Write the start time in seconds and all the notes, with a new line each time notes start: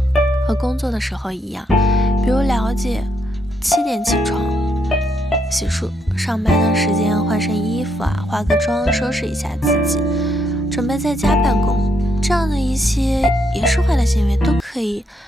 Already playing: C2 G3 C4 C5 E5
0.16 D5
1.29 muted upright bass stroke
1.69 G1 G3 A#3 F4 A4
3.67 muted upright bass stroke
3.72 F5
4.07 C2 A#3 E4
4.12 G#4
4.91 D#5
5.32 E5
5.67 E2
6.07 F#2
6.47 F2 F3 A3 D4 G4 A4
6.53 C5
8.06 G2
8.46 D#2 D5
8.86 D2 C5 E5
9.62 D3
9.67 F3 C4 D5
9.74 E4
11.23 G1 G3 A#3
11.28 F4 A4
12.82 A1
13.22 A#1 F5
13.61 C2 E5
13.65 A#4
14.41 E3 A#3